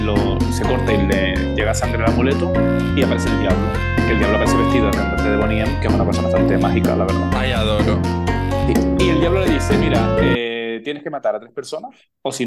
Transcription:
Already playing: fretless electric bass F1, cuban tres F4
0.15 nylon-string guitar C3 D#3 A3 C4 F4, high bongo, low bongo, high conga, short guiro, claves
0.27 fretless electric bass F1
0.39 nylon-string guitar A3 C4 F4, cuban tres A#4, high conga, short guiro
0.63 fretless electric bass F#1, nylon-string guitar C#3 A#3 C#4 F#4, cuban tres A#3, high bongo, high conga, long guiro
0.88 cuban tres C#4, high bongo, high conga
0.99 fretless electric bass C#2
1.11 nylon-string guitar C#3 F3 A#3 C#4 F#4, high bongo, high conga, short guiro, claves
1.35 fretless electric bass C#2, nylon-string guitar A#3 C#4 F#4, cuban tres C5, high conga, short guiro
1.58 fretless electric bass F1, muted nylon-string guitar stroke, high bongo, high conga, long guiro
1.83 fretless electric bass F1, cuban tres D#4, high bongo, high conga, claves
2.06 nylon-string guitar C3 D#3 A3 C4 F4, high bongo, low bongo, high conga, short guiro
2.18 fretless electric bass F2
2.30 nylon-string guitar A3 C4 F4, cuban tres C#5, high bongo, short guiro
2.53 fretless electric bass A#1, nylon-string guitar F3 A#3 C#4 F4, trumpet F4, high bongo, high conga, long guiro, claves
2.79 cuban tres F4, high conga
2.90 fretless electric bass F2
3.02 nylon-string guitar F3 A#3 C#4 F4, trumpet A#4, high bongo, high conga, short guiro
3.25 fretless electric bass F#1, nylon-string guitar A#3 C#4 F4, cuban tres F4, high conga, short guiro
3.49 fretless electric bass F1, cuban tres C4, trumpet A4, muted nylon-string guitar stroke, high bongo, high conga, low conga, long guiro, claves
3.74 fretless electric bass F1, cuban tres F4, trumpet C5, high conga
3.97 nylon-string guitar C3 D#3 A3 C4 F4, high bongo, low bongo, high conga, short guiro, claves
4.09 fretless electric bass C#2
4.20 nylon-string guitar A3 C4 F4, cuban tres A#4, trumpet D#5, high conga, short guiro
4.44 fretless electric bass F#1, nylon-string guitar C#3 A#3 C#4 F#4, cuban tres A#3, trumpet C#5, high bongo, high conga, long guiro
4.70 cuban tres C#4, high bongo, high conga
4.81 fretless electric bass C#2
4.92 nylon-string guitar C#3 F3 A#3 C#4 F#4, high bongo, high conga, short guiro, claves
4.97 trumpet F5
5.17 fretless electric bass C#2, nylon-string guitar A#3 C#4 F#4, cuban tres C5, high conga, short guiro
5.41 fretless electric bass F1, muted nylon-string guitar stroke, high bongo, high conga, long guiro
5.65 fretless electric bass F1, cuban tres D#4, high bongo, high conga, claves
5.88 nylon-string guitar C3 D#3 A3 C4 F4, high bongo, low bongo, high conga, short guiro
6.01 fretless electric bass F2
6.12 nylon-string guitar A3 C4 F4, cuban tres C#5, high bongo, high conga, short guiro
6.36 fretless electric bass A#1, nylon-string guitar F3 A#3 C#4 F4, high bongo, high conga, long guiro, claves
6.61 cuban tres F4, high conga
6.72 fretless electric bass F2
6.84 nylon-string guitar F3 A#3 C#4 F4, high bongo, high conga, short guiro
7.08 fretless electric bass F2, nylon-string guitar A#3 C#4 F4, cuban tres F4, high conga, short guiro
7.32 fretless electric bass F1, cuban tres C4, muted nylon-string guitar stroke, high bongo, high conga, low conga, long guiro, claves
7.56 fretless electric bass F1, cuban tres F4, high conga, low conga
7.79 nylon-string guitar C3 D#3 A3 C4 F4, high bongo, low bongo, high conga, short guiro, claves
7.92 fretless electric bass F2
8.03 nylon-string guitar A3 C4 F4, cuban tres A#4, short guiro
8.27 fretless electric bass F#1, nylon-string guitar C#3 A#3 C#4 F#4, cuban tres A#3, high bongo, high conga, long guiro
8.51 cuban tres C#4, high bongo, high conga
8.62 fretless electric bass C#2
8.74 nylon-string guitar C#3 F3 A#3 C#4 F#4, high bongo, high conga, short guiro, claves
8.98 fretless electric bass C2, nylon-string guitar A#3 C#4 F#4, cuban tres C5, high conga, short guiro
9.21 fretless electric bass F1, muted nylon-string guitar stroke, high bongo, high conga, long guiro
9.46 fretless electric bass F1, cuban tres D#4, trumpet F4, high bongo, high conga, claves
9.70 nylon-string guitar C3 D#3 A3 C4 F4, high bongo, low conga, short guiro
9.82 fretless electric bass A1
9.94 nylon-string guitar A3 C4 F4, trumpet A4, cuban tres C#5, low bongo, low conga, short guiro
10.17 fretless electric bass A#1, nylon-string guitar F3 A#3 C#4 F4, trumpet A#4, cowbell, high conga, long guiro, claves

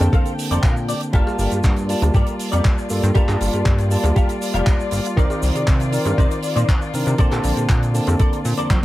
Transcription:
Already playing: tine electric piano D3 A#3 C4 A5, string section G4 G5
0.00 analog synth bass F2, muted clean electric guitar stroke, closed hi-hat, cowbell, shaker
0.13 clean electric guitar A4 A#4 C5 F5, kick, closed hi-hat, shaker
0.26 closed hi-hat, shaker
0.39 open hi-hat, shaker
0.51 analog synth bass F1, clean electric guitar A4 A#4 C5 D5, closed hi-hat, shaker
0.63 analog synth bass A#2, clean electric guitar F5, kick, clap, closed hi-hat, shaker
0.76 muted clean electric guitar stroke, shaker
0.89 clean electric guitar D5, open hi-hat, shaker
1.01 muted clean electric guitar stroke, closed hi-hat, shaker
1.13 analog synth bass G1, tine electric piano G3 A#3 F4 A5, string section F4 D5, clean electric guitar G4 A4 A#4 F5, kick, closed hi-hat, shaker
1.27 cowbell, shaker
1.39 analog synth bass G1, open hi-hat, shaker
1.52 analog synth bass G2, closed hi-hat, cowbell, shaker
1.64 analog synth bass G2, kick, clap, closed hi-hat, shaker
1.76 closed hi-hat, shaker
1.88 tine electric piano G3 A#3 F4 A5, open hi-hat, shaker
2.02 analog synth bass D2, muted clean electric guitar stroke, closed hi-hat, cowbell, shaker
2.14 analog synth bass G2, clean electric guitar G4 A4 A#4 D5, kick, closed hi-hat, shaker
2.27 closed hi-hat, shaker
2.39 open hi-hat, shaker
2.52 analog synth bass F2, clean electric guitar G4 A4 A#4 D5, closed hi-hat, shaker
2.65 kick, clap, closed hi-hat, shaker
2.77 muted clean electric guitar stroke, shaker
2.90 analog synth bass G2, tine electric piano G3 A#3 F4 A4, open hi-hat, shaker
3.03 analog synth bass G2, muted clean electric guitar stroke, closed hi-hat, shaker
3.15 analog synth bass G2, tine electric piano G3 A#3 F4 A5, clean electric guitar G4 A4 A#4 F5, kick, closed hi-hat, shaker
3.29 analog synth bass G2, clap, cowbell, shaker
3.41 analog synth bass G1, open hi-hat, shaker
3.53 analog synth bass G2, closed hi-hat, cowbell, shaker
3.66 analog synth bass G2, kick, clap, closed hi-hat, shaker
3.78 closed hi-hat, shaker
3.90 tine electric piano G3 A#3 F4 A5, open hi-hat, shaker
4.04 analog synth bass D2, muted clean electric guitar stroke, closed hi-hat, cowbell, shaker
4.16 clean electric guitar G4 A4 A#4 F5, kick, closed hi-hat, shaker
4.29 closed hi-hat, shaker
4.42 open hi-hat, shaker
4.54 analog synth bass F1, clean electric guitar G4 A4 A#4 F5, closed hi-hat, shaker
4.67 kick, clap, closed hi-hat, shaker
4.79 muted clean electric guitar stroke, shaker
4.91 analog synth bass G1, open hi-hat, shaker
5.05 muted clean electric guitar stroke, closed hi-hat, shaker
5.16 analog synth bass C2, tine electric piano D#3 C4 A#4 D5, clean electric guitar D#4 A#4 C5 D5, kick, closed hi-hat, shaker
5.30 cowbell, shaker
5.43 analog synth bass C2, open hi-hat, shaker
5.55 analog synth bass C3, closed hi-hat, cowbell, shaker
5.67 analog synth bass C3, kick, clap, closed hi-hat, shaker
5.80 closed hi-hat, shaker
5.92 tine electric piano D#3 C4 A#4 D5, open hi-hat, shaker
6.05 analog synth bass G2, muted clean electric guitar stroke, closed hi-hat, cowbell, shaker
6.18 analog synth bass C3, clean electric guitar D#4 A#4 C5 D5, kick, closed hi-hat, shaker
6.31 closed hi-hat, shaker
6.43 open hi-hat, shaker
6.56 analog synth bass A#2, clean electric guitar D#4 A#4 C5 D5, closed hi-hat, shaker
6.69 kick, clap, closed hi-hat, shaker
6.81 muted clean electric guitar stroke, shaker
6.93 analog synth bass C3, tine electric piano D#3 C4 D4 A#4, open hi-hat, shaker
7.06 analog synth bass C3, muted clean electric guitar stroke, closed hi-hat, shaker
7.18 analog synth bass A#2, tine electric piano D3 A#3 C4 A5, clean electric guitar A4 A#4 C5 D5, kick, closed hi-hat, shaker
7.31 analog synth bass A#2, clap, closed hi-hat, cowbell, shaker
7.44 analog synth bass A#1, open hi-hat, shaker
7.57 analog synth bass A#2, closed hi-hat, cowbell, shaker
7.69 analog synth bass A#2, kick, clap, closed hi-hat, shaker
7.83 closed hi-hat, shaker
7.94 tine electric piano D3 A#3 C4 A5, open hi-hat, shaker
8.07 analog synth bass F2, muted clean electric guitar stroke, closed hi-hat, cowbell, shaker
8.19 clean electric guitar A4 A#4 C5 D5, kick, closed hi-hat, shaker
8.33 closed hi-hat, shaker
8.45 analog synth bass A#2, open hi-hat, shaker
8.57 analog synth bass F2, clean electric guitar A4 A#4 C5 D5, closed hi-hat, shaker
8.70 analog synth bass F2, kick, clap, closed hi-hat, high tom, shaker

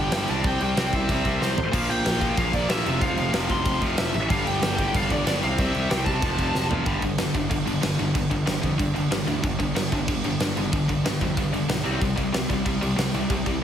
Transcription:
Already playing: distorted electric guitar G2 D3 G3, lead electric guitar G5
0.12 picked electric bass G1, distorted electric guitar G2 D3 G3, lead electric guitar G5, snare, crash
0.27 picked electric bass C2, distorted electric guitar C3 G3 C4, lead electric guitar A5, crash
0.44 picked electric bass C2, lead electric guitar G5, kick, crash
0.60 picked electric bass C2, lead electric guitar G5, crash
0.75 picked electric bass C2, distorted electric guitar C3 G3 C4, lead electric guitar G5, snare, crash
0.93 picked electric bass C2, lead electric guitar E5, kick, crash
1.09 picked electric bass C2, kick, crash
1.24 picked electric bass C2, distorted electric guitar C3 G3 C4, kick, crash
1.41 picked electric bass C2, lead electric guitar C5, snare
1.56 picked electric bass A1, floor tom
1.72 picked electric bass A#1, distorted electric guitar A#2 F3 A#3, lead electric guitar F5, kick, crash
1.89 picked electric bass A#1, lead electric guitar G5, crash
2.04 picked electric bass A#1, snare, crash
2.21 distorted electric guitar A#2 F3 A#3, kick, crash
2.37 picked electric bass A#1, lead electric guitar F5, kick, crash
2.53 picked electric bass A#1, lead electric guitar D5, kick, crash
2.68 picked electric bass A#1, distorted electric guitar A#2 F3 A#3, lead electric guitar E5, snare, crash
2.85 picked electric bass F1, distorted electric guitar F2 C3 F3, crash
3.01 picked electric bass F1, lead electric guitar F5, kick, crash
3.17 picked electric bass F1, crash
3.31 picked electric bass F1, distorted electric guitar F2 C3 F3, snare, crash
3.50 picked electric bass F1, lead electric guitar C6, kick, crash
3.66 picked electric bass F1, kick, crash
3.80 picked electric bass F1, distorted electric guitar F2 C3 F3, kick, crash
3.98 picked electric bass F1, lead electric guitar E5, snare, crash
4.14 picked electric bass A1, crash
4.29 picked electric bass G1, distorted electric guitar G2 D3 G3, lead electric guitar F5, kick, crash
4.45 picked electric bass G1, lead electric guitar G5, crash
4.62 picked electric bass G1, snare, crash
4.76 distorted electric guitar G2 D3 G3, kick, crash
4.94 picked electric bass G1, lead electric guitar F5, kick, crash
5.10 picked electric bass G1, lead electric guitar D5, kick, crash
5.25 picked electric bass G1, distorted electric guitar G2 D3 G3, lead electric guitar D5, snare, crash
5.40 picked electric bass C2, distorted electric guitar C3 G3 C4, lead electric guitar F5, crash
5.58 picked electric bass C2, lead electric guitar E5, kick, crash
5.74 picked electric bass C2, crash
5.89 picked electric bass C2, distorted electric guitar C3 G3 C4, lead electric guitar G5, snare, crash
6.05 picked electric bass C2, lead electric guitar A5, kick, crash
6.21 picked electric bass F1, distorted electric guitar F2 C3 F3, kick, crash
6.38 picked electric bass F1, kick, crash
6.55 picked electric bass F1, snare
6.70 picked electric bass F1, distorted electric guitar F2 C3 F3, floor tom
6.86 picked electric bass G1, distorted electric guitar G2 D3 G3, kick, crash
7.02 picked electric bass G1, distorted electric guitar G2 D3, kick, crash
7.18 picked electric bass G1, distorted electric guitar G2 D3, snare, crash
7.34 picked electric bass G1, distorted electric guitar G2 D3, kick, crash
7.50 picked electric bass G1, distorted electric guitar G2 D3, kick, crash
7.66 picked electric bass G1, distorted electric guitar G2 D3, crash
7.82 picked electric bass G1, distorted electric guitar G2 D3, snare, crash
7.99 picked electric bass G1, distorted electric guitar G2 D3, crash
8.15 picked electric bass G1, distorted electric guitar G2 D3, kick, crash
8.31 picked electric bass G1, distorted electric guitar G2 D3, kick, crash
8.46 picked electric bass G1, distorted electric guitar G2 D3, snare, crash
8.62 picked electric bass F2, distorted electric guitar G2 D3, kick, crash
8.78 distorted electric guitar G2 D3, picked electric bass G2, kick, crash
8.94 picked electric bass G1, distorted electric guitar G2 D3, crash
9.11 picked electric bass G1, distorted electric guitar G2 D3, snare, crash
9.27 picked electric bass D2, distorted electric guitar G2 D3, crash
9.42 picked electric bass G1, distorted electric guitar G2 D3, kick, crash
9.59 picked electric bass G1, distorted electric guitar G2 D3, kick, crash
9.75 picked electric bass G1, distorted electric guitar G2 D3, snare, crash
9.92 picked electric bass G1, distorted electric guitar G2 D3, kick, crash
10.08 picked electric bass G1, distorted electric guitar G2 D3, kick, crash
10.24 picked electric bass G1, distorted electric guitar G2 D3, crash
10.40 picked electric bass G1, distorted electric guitar G2 D3, snare, crash
10.56 picked electric bass G1, distorted electric guitar G2 D3, crash
10.72 picked electric bass G1, distorted electric guitar G2 D3, kick, crash
10.88 picked electric bass G1, distorted electric guitar G2 D3, kick, crash
11.04 picked electric bass G1, distorted electric guitar G2 D3, snare, crash
11.21 picked electric bass F2, distorted electric guitar G2 D3, kick, crash
11.37 distorted electric guitar G2 D3, picked electric bass G2, kick, crash
11.53 picked electric bass G1, distorted electric guitar G2 D3, crash
11.69 picked electric bass B1, distorted electric guitar G2 D3, snare, crash
11.84 picked electric bass C2, distorted electric guitar C3 G3 C4, crash
12.01 picked electric bass C2, distorted electric guitar C3 G3, kick, crash
12.16 picked electric bass C2, distorted electric guitar C3 G3, kick, crash
12.32 picked electric bass C2, distorted electric guitar C3 G3, snare, crash
12.49 picked electric bass C2, distorted electric guitar C3 G3, kick, crash
12.65 picked electric bass C2, distorted electric guitar C3 G3, kick, crash
12.81 picked electric bass C2, distorted electric guitar C3 G3, crash
12.96 picked electric bass C2, distorted electric guitar C3 G3, snare, crash
13.14 picked electric bass C2, distorted electric guitar C3 G3, crash
13.30 picked electric bass C2, distorted electric guitar C3 G3, kick, crash
13.46 picked electric bass C2, distorted electric guitar C3 G3, kick, crash

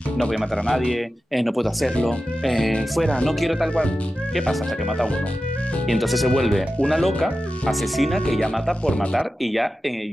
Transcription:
0.05 fingered electric bass C#2, upright piano C#4 E4 A4, high conga, high timbale, short guiro
0.21 high timbale, short guiro
0.37 fingered electric bass A1, high timbale, long guiro
0.53 fingered electric bass E2
0.68 upright piano C#4 E4 A4, high conga, high timbale, short guiro
0.84 high timbale, short guiro
1.64 fingered electric bass A1, long guiro
1.79 fingered electric bass E2, clarinet C5
1.95 upright piano C#4 E4 A4, clarinet E5, high conga, short guiro
2.11 clarinet C5, short guiro
2.26 fingered electric bass E2, clarinet C5, long guiro
2.43 clarinet E5
2.58 fingered electric bass C#2, upright piano C#4 E4 A4, clarinet C5, high conga, short guiro
2.74 clarinet C5, short guiro
2.90 fingered electric bass D2, clarinet E5, long guiro
3.06 fingered electric bass A1, clarinet C5, low conga
3.20 upright piano D4 F#4 A4, clarinet C5, high conga, short guiro
3.37 clarinet E5, short guiro
3.52 fingered electric bass A1, clarinet C5, long guiro
3.68 clarinet A4
3.84 fingered electric bass F#2, upright piano D4 F#4 A4, high conga, low conga, short guiro
4.00 short guiro
4.15 fingered electric bass A1, clarinet C#5, long guiro
4.31 fingered electric bass E2, clarinet B4
4.46 upright piano C#4 E4 A4, clarinet A4, high conga, short guiro
4.62 clarinet C#5, short guiro
4.78 fingered electric bass E2, clarinet B4, long guiro
4.94 clarinet A4
5.09 fingered electric bass F#1, upright piano C#4 E4 A4, clarinet C#5, high conga, short guiro
5.25 clarinet B4, short guiro
5.40 fingered electric bass E1, clarinet B4, long guiro
5.56 fingered electric bass B1, clarinet C#5
5.71 upright piano B3 E4 G#4, clarinet B4, high conga, short guiro
5.88 clarinet B4, high conga, short guiro
6.04 fingered electric bass B1, clarinet B4, long guiro
6.21 high conga
6.31 low conga
6.36 fingered electric bass F#1, upright piano B3 E4 G#4, short guiro
6.52 fingered electric bass G#1, low conga, short guiro
6.67 fingered electric bass A1, cowbell, long guiro
6.83 fingered electric bass E2, clarinet C#5
6.99 upright piano C#4 E4 A4, clarinet B4, high conga, short guiro
7.15 high conga, short guiro
7.30 fingered electric bass E2, clarinet A4, cowbell, long guiro
7.47 clarinet F#4
7.62 fingered electric bass C#2, upright piano C#4 E4 A4, clarinet F#4, high conga, short guiro
7.78 short guiro
7.93 fingered electric bass D2, clarinet F#4, cowbell, long guiro
8.09 fingered electric bass A1, low conga
8.25 upright piano D4 F#4 A4, high conga, short guiro
8.41 short guiro
8.57 fingered electric bass A1, cowbell, long guiro
8.88 fingered electric bass F#2, upright piano D4 F#4 A4, high conga, low conga, low timbale, short guiro
9.05 short guiro

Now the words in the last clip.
no voy a matar a nadie, eh, no puedo hacerlo, eh, fuera, no quiero tal cual. ¿Qué pasa? Hasta que mata a uno. Y entonces se vuelve una loca asesina que ya mata por matar y ya, eh,